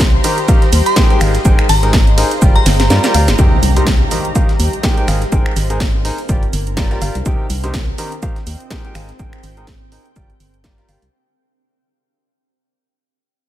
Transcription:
Already playing: C2 G4 C5 D#5 A#5 C6
0.00 kick, snare, closed hi-hat, shaker
0.24 D#3 D#4 G4 A#4 C5 A#5, open hi-hat, ride, shaker
0.38 closed hi-hat
0.48 D#3 D#4 G4 A#4 C5 F5, kick, closed hi-hat, shaker
0.62 snare, closed hi-hat
0.73 D#2, open hi-hat, ride, shaker
0.86 C6, closed hi-hat
0.96 G#3 D#4 G4 A#4 C5 G5, kick, snare, closed hi-hat, shaker
1.10 G#3 D#4 G4 A#4 C5 G5, closed hi-hat
1.21 G#1 G#3 D#4 G#4 A#4 C5 F5, finger snap, snare, open hi-hat, ride, shaker
1.35 snare, closed hi-hat
1.45 G#1 G#3 D#4 G#4 A#4 C5 G5, kick, closed hi-hat, shaker
1.53 C5 G5
1.59 finger snap, closed hi-hat
1.69 G#1 A#5, snare, open hi-hat, ride, shaker
1.76 A#5
1.83 G#3 D#4 G#4 A#4 C5 A#5, closed hi-hat
1.93 kick, snare, closed hi-hat, shaker
2.07 closed hi-hat
2.18 D#4 G#4 A#4 C5 A#5, open hi-hat, ride
2.31 closed hi-hat
2.42 G1 G3 F4 G4 A#4 D5 G5, kick, closed hi-hat, shaker
2.56 A#5, closed hi-hat
2.66 G1, snare, open hi-hat, ride, shaker
2.80 snare, closed hi-hat
2.90 G2 G3 F4 G4 A#4 D5 A#5, snare, closed hi-hat, shaker
3.04 G3 F4 G4 A#4 D5 A#5, snare, closed hi-hat, shaker
3.14 D2 F4 G4 A#4 D5 F5, open hi-hat, ride
3.28 G1, snare, closed hi-hat, shaker
3.39 C2 C3 D#4 G4 A#4 C5 G5, kick, closed hi-hat, impact, shaker
3.63 C2, open hi-hat, shaker
3.72 C5
3.76 C3 D#4 G4 A#4 C5 C6, closed hi-hat
3.87 kick, snare, closed hi-hat, shaker
4.11 D#3 D#4 G4 A#4 C5 A#5, open hi-hat, shaker
4.25 closed hi-hat
4.35 D#3 D#4 G4 A#4 C5 F5, kick, closed hi-hat, shaker
4.49 snare, closed hi-hat
4.60 D#2, open hi-hat, shaker
4.73 closed hi-hat
4.83 G#3 D#4 G4 A#4 C5 G5, kick, snare, closed hi-hat, shaker
4.97 G#3 D#4 G4 A#4 C5 G5, closed hi-hat
5.08 G#1 G#3 C4 D#4 G#4 A#4 C5 F5, finger snap, snare, open hi-hat, shaker
5.16 A#4
5.22 snare, closed hi-hat
5.32 G#1 G#3 D#4 G#4 A#4 C5 G5, kick, closed hi-hat, shaker
5.46 finger snap
5.56 G#1, snare, open hi-hat, shaker
5.70 G#3 D#4 G#4 A#4 C5 A#5, closed hi-hat
5.80 kick, snare, closed hi-hat, shaker
6.05 D#4 G#4 A#4 C5 A#5, open hi-hat
6.18 closed hi-hat
6.29 G1 G3 F4 G4 A#4 D5 G5, kick, closed hi-hat, shaker
6.43 closed hi-hat
6.53 G1, open hi-hat, shaker
6.67 closed hi-hat
6.73 G5, snare
6.77 G3 F4 G4 A#4 D5 A#5, kick, snare, closed hi-hat, shaker
6.91 G3 F4 G4 A#4 D5 A#5, snare, closed hi-hat
7.02 G1 F4 G4 A#4 D5 F5, open hi-hat, shaker
7.15 C2, closed hi-hat
7.26 C2 C3 C4 D#4 G4 A#4 C5 G5, kick, closed hi-hat, shaker
7.50 C2, open hi-hat, shaker
7.59 D#5
7.64 C3 D#4 G4 A#4 C5 C6, closed hi-hat
7.74 kick, snare, closed hi-hat, shaker
7.98 D#3 D#4 G4 A#4 C5 A#5, open hi-hat, shaker
8.12 closed hi-hat
8.20 D#3 D#4 F4 G4 A#4 C5 F5, kick, closed hi-hat, shaker
8.36 snare, closed hi-hat
8.47 D#2, open hi-hat, shaker
8.60 closed hi-hat
8.71 G#3 D#4 G4 A#4 C5 G5, kick, snare, closed hi-hat, shaker
8.85 G#3 D#4 G4 A#4 C5 G5, closed hi-hat
8.95 G#1 G#3 D#4 G#4 A#4 C5 F5, finger snap, snare, open hi-hat, shaker
9.09 snare, closed hi-hat
9.19 G#1 G#3 D#4 G#4 A#4 C5 G5, kick, closed hi-hat, shaker
9.29 A#4, finger snap, closed hi-hat
9.44 G#1, snare, open hi-hat, shaker
9.57 G#3 D#4 G#4 A#4 C5 A#5, closed hi-hat
9.67 kick, snare, closed hi-hat, shaker
9.92 D#4 G#4 A#4 C5 A#5, open hi-hat
10.06 closed hi-hat
10.16 G1 G3 F4 G4 A#4 D5 G5, kick, closed hi-hat, shaker
10.30 closed hi-hat
10.40 G1, open hi-hat, shaker
10.54 closed hi-hat
10.64 G3 F4 G4 A#4 D5 A#5, kick, snare, closed hi-hat, shaker
10.78 G3 F4 G4 A#4 D5 A#5, snare, closed hi-hat
10.89 G1 G3 F4 G4 A#4 D5 F5, open hi-hat, shaker
11.02 C2, closed hi-hat

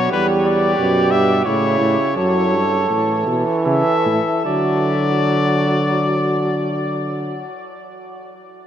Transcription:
Already playing: B2 F#3 F#4 C#5
0.11 E2 G3 G4 B4
0.44 D5
0.78 F#2 B2
1.11 G2 E5
1.45 A2 C#3 E4 C#5
1.81 A2
2.16 F#2 F#3 A4 C#5
2.53 G2
2.89 A2 E3
3.27 B2
3.66 C#3 A4 E5
4.05 A2
4.46 D3 F#3 F#4 D5

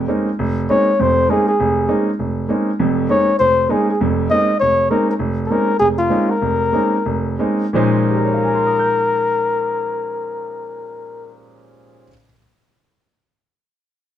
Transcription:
0.08 G#3 A#3 C4 C#4 D#4
0.39 F1
0.70 G#3 A#3 C4 C#4 D#4 C#5
0.99 F1 F2 C5
1.29 G#3 A#3 C4 C#4 D#4 G#4
1.48 G#4
1.60 F1
1.88 G#3 A#3 C4 C#4 D#4
2.19 F1
2.49 G#3 A#3 C4 C#4 D#4
2.79 F1 F2
3.09 G#3 A#3 C4 C#4 D#4 C#5
3.39 F1 C5
3.69 G#3 A#3 C4 C#4 D#4 G#4
3.90 G#4
4.01 F1 F2
4.30 G#3 A#3 C4 C#4 D#4 D#5
4.60 F1 C#5
4.90 G#3 A#3 C4 C#4 D#4 A#4
5.10 A#4
5.19 F1
5.46 A4
5.50 G#3 A#3 C4 C#4 D#4 A#4
5.79 F1 G#4
5.99 F4
6.10 G#3 A#3 C4 C#4 D#4
6.30 A#4
6.42 F1
6.72 G#3 A#3 C4 C#4 D#4
7.06 F1
7.39 G#3 A#3 C4 C#4 D#4
7.73 A#2 F3 G#3 C#4 D#4 A#4 C5
8.09 G4
8.17 A#4
8.25 C#5
8.34 F5
8.44 G#5
8.55 C6
8.66 D#6
8.79 G6

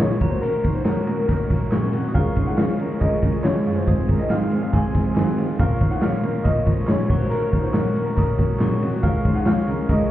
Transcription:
Already playing: F3 A#3 F4 A#4 C#5 C6
0.00 A#2 C#4 G#4 C#5
0.10 A#2 F3 A#3 C#4 F4
0.20 A#2 F#3 A#3 C#4 F#4 A#4 C#5 A#5, kick, open hi-hat, ride
0.30 C5
0.41 C#4 A#4, hi-hat pedal, ride
0.64 A#2 D#4 C5, kick, ride
0.75 A#2 F#3 A#3 C#4 F#4 C5
0.85 A#2 F#4 A#4 C#5, snare, clap, ride
0.97 A#2 F#3 A#3 C#4 F#4
1.07 A#3 C#4 A#4, ride
1.17 A#4
1.27 A#2 F#3 A#3 C#4 A#4, kick, clap, ride
1.31 C#4 F#4
1.50 A#2 F#3 A#3 C#4 F#4, kick, snare, ride
1.72 A#2 C#4 G#4 C#6, snare, clap, ride
1.83 A#2 F#3 A#3 C#4 F#4
1.93 C3 A#3 F#4, open hi-hat, ride
2.08 D#6
2.14 C#3 F3 G#3 C#4 F4 G#4 A#4 C#5 F5 C#6, kick, hi-hat pedal, ride
2.36 C#3 D#4 C5, kick, ride
2.47 C#3 F3 G#3 C#4 F4 F#5
2.57 C#3 F4 C#5 F5, snare, clap, ride
2.69 C#3 F3 G#3 C#4 F4
2.79 C#4 A#4, ride
3.00 C#3 F3 G#3 C#4 F4 A#4 D#5, kick, clap, ride
3.23 C#3 F3 G#3 C#4 F4, kick, ride
3.43 C#3 C#4 G#4 C#5, snare, clap, ride
3.54 C#3 F3 G#3 C#4 F4
3.66 F#2 G#3 F4, open hi-hat, ride
3.76 C5
3.86 G#2 F3 G#3 C4 F4 G#4 C5 D#6, kick, hi-hat pedal, ride
4.09 G#2 C#4 A#4, kick, ride
4.19 G#2 D#3 F3 G#3 C4 F4 D#5
4.30 G#2 D#4 C5 F5, snare, clap, ride
4.40 G#2 D#3 F3 G#3 C4 F4
4.51 G#3 C4 G#4, ride
4.62 F5
4.72 G#2 F3 G#3 C4 F4 G#4 G#5 C6, kick, clap, ride
4.94 G#2 D#3 F3 G#3 C4 F4, kick, snare, ride
5.16 G#2 C4 F#4, snare, clap, ride
5.27 G#2 D#3 F3 G#3 C4 F4
5.38 G#2 G#3 F4, open hi-hat, ride
5.58 A#2 F3 A#3 C#4 F4 A#4 C#5 F5 C#6, kick, hi-hat pedal, ride
5.81 A#2 D#4 C5, kick, ride
5.91 A#2 F3 A#3 C#4 F4 F#5
6.02 A#2 F4 C#5 F5, snare, clap, ride
6.12 A#2 F3 A#3 C#4 F4
6.23 A#3 C#4 A#4, ride
6.44 A#2 F3 A#3 C#4 F4 A#4 D#5, kick, clap, ride
6.67 A#2 F3 A#3 C#4 F4, kick, ride
6.87 A#2 C#4 G#4 C#5, snare, clap, ride
6.99 A#2 F3 A#3 C#4 F4
7.08 A#2 F#3 A#3 C#4 F#4 A#4 C#5 C#6, kick, crash
7.19 C5
7.30 C#4 A#4, hi-hat pedal, ride
7.53 A#2 D#4 C5, kick, ride
7.61 F#3 A#3 C#4 F#4 C5
7.65 A#2
7.73 A#2 F#4 A#4 C#5, snare, clap, ride
7.85 A#2 F#3 A#3 C#4 F#4
7.96 A#3 C#4 A#4, ride
8.05 A#4
8.16 A#2 F#3 A#3 C#4 F#4 A#4 D#6, kick, clap, ride
8.38 A#2 F#3 A#3 C#4 F#4, kick, ride
8.59 A#2 C#4 G#4 C#6, snare, clap, ride
8.70 A#2 F#3 A#3 C#4 F#4
8.82 C3 A#3 F#4, open hi-hat, ride
9.02 C#2 F3 G#3 C#4 F4 G#4 A#4 C#5 F5 C#6, kick, hi-hat pedal, ride
9.25 C#2 D#4 C5, kick, ride
9.35 C#3 F3 G#3 C#4 F4 F#5
9.46 C#2 F4 C#5 F5, snare, clap, ride
9.56 C#3 F3 G#3 C#4 F4
9.67 C#3 C#4 A#4, ride
9.88 C#2 F3 G#3 C#4 F4 A#4 D#5, kick, clap, ride

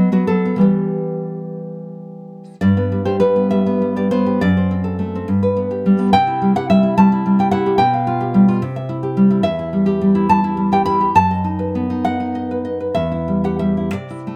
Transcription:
Already playing: F#3 B3 D#5
0.12 F#3 B3 F#4
0.27 F#3 B3 A4
0.45 B3
0.56 E3 G3 B3
0.61 G4
2.61 G2 D5
2.77 B3
2.92 G3
3.05 G4 C5
3.20 G3 B4
3.36 B3
3.51 G3 E5
3.66 B3
3.82 G3
3.96 G4 D5
4.11 B3 C5
4.26 G4
4.41 F#2 D5
4.57 C5
4.71 C4
4.84 A4
4.99 A3
5.15 C4
5.28 G2
5.43 B4
5.57 B3
5.71 G4
5.86 G3
5.99 B3
6.13 C3 G5
6.27 E4
6.42 G3
6.56 G4 F#5
6.70 G3 E5
6.83 E4
6.97 G3 A5
7.12 E4
7.26 G3
7.39 G4 G5
7.51 E4 F#5
7.66 G4
7.78 B2 G5
7.94 F5
8.07 F4
8.21 G4
8.34 G3
8.48 F4
8.62 C3
8.76 E5
8.89 E4
9.03 G4
9.17 G3
9.30 E4
9.43 E2 E5
9.59 E4
9.73 G3
9.86 G4
10.01 G3
10.15 E4
10.29 G3 A5
10.44 E4
10.57 G3
10.72 G4 G5
10.86 E4 B5
11.01 G4
11.15 F#2 A5
11.31 D#5
11.44 D#4
11.59 B4
11.75 B3
11.90 D#4
12.05 D#5 F#5
12.20 D#4
12.35 D#5
12.51 B4
12.65 D#5
12.80 B4
12.95 E2 E5
13.12 E4
13.28 G3
13.44 G4 F#5
13.59 G3 E5
13.77 E4
13.93 C3 D5
14.10 E4
14.27 A3

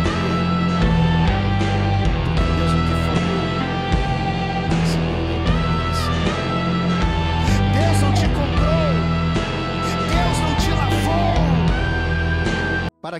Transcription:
Already playing: E3 B3 G4
0.04 F1 F2 E5, snare, open hi-hat
0.68 snare
0.81 E1 E2 A4, kick, open hi-hat
1.25 G1 G2 G4, kick
1.59 snare, open hi-hat
2.05 E1 E2, kick
2.36 E1 E2 E5, kick, open hi-hat
3.14 F1 F2 E5, snare, open hi-hat
3.60 G4
3.92 F1 F2, kick, open hi-hat
4.68 E1 E2, snare, open hi-hat
5.46 E1 E2 E5, kick, open hi-hat
6.05 D5
6.11 snare
6.24 F1 F2 E5, snare, open hi-hat
6.88 snare
7.01 E1 E2 A4, kick, open hi-hat
7.48 G1 G2 G4, kick
7.79 snare, open hi-hat
8.25 E1 E2, kick
8.52 D5
8.57 E1 E2 E5, kick, open hi-hat
9.34 F1 F2 E5, snare, open hi-hat
9.98 snare
10.12 E1 E2 A4, kick, open hi-hat
10.58 G1 G2, kick
10.63 G4
10.90 snare, open hi-hat
11.36 E1 E2, kick
11.68 E1 E2 G5, kick, open hi-hat
12.45 F1 F2 G5, snare, open hi-hat

